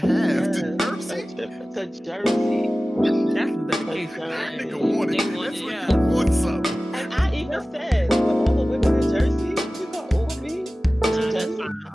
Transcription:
<<
  \new Staff \with { instrumentName = "Grand piano" } { \time 4/4 \key d \major \tempo 4 = 82 r1 | r1 | r1 | r2. <a a'>4 | }
  \new Staff \with { instrumentName = "Grand piano" } { \time 4/4 \key d \major <fis a b d' e'>2. <gis ais bis dis' eis'>4 | <g a b d' e'>2~ <g a b d' e'>8 <g a b d' e'>4. | <fis a b d' e'>2. <gis ais bis dis' eis'>4 | <g a b d' e'>1 | }
  \new DrumStaff \with { instrumentName = "Drums" } \drummode { \time 4/4 r4 ss4 r4 ss4 | r4 ss4 r4 ss4 | bd8 bd8 ss8. bd16 r8. bd16 ss8 bd8 | <hh bd>16 hh16 <hh bd>16 hh16 <hh ss>16 hh16 hh16 <hh bd>16 hh16 hh16 hh16 bd16 <hh ss>16 hh16 hh8 | }
>>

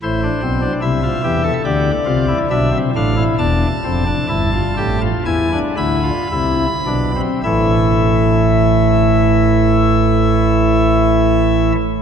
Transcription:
<<
  \new Staff \with { instrumentName = "Pipe organ" } { \time 4/4 \key a \minor \tempo 4 = 60 << { c''4 e''4 d''4 e''8 f''8 | a''2 gis''8 b''4. | <e a e''>1 | } \\ { e'16 d'16 c'16 d'16 e'16 f'16 g'16 a'16 g'8 f'16 e'16 d'16 c'16 d'16 e'16 | d'8 c'16 d'16 e'16 f'16 g'16 f'16 e'16 d'16 e'16 f'16 e'8 d'16 c'16 | e'1 | } >> }
  \new Staff \with { instrumentName = "Pipe organ" } { \clef bass \time 4/4 \key a \minor <a,, a,>8 <b,, b,>8 <c, c>8 <e, e>8 <d, d>8 <c, c>8 <b,, b,>8 <a,, a,>8 | <e,, e,>8 <f,, f,>8 <g,, g,>8 <a,, a,>8 <e, e>8 <d, d>8 <c, c>8 <b,, b,>8 | <a,, a,>1 | }
>>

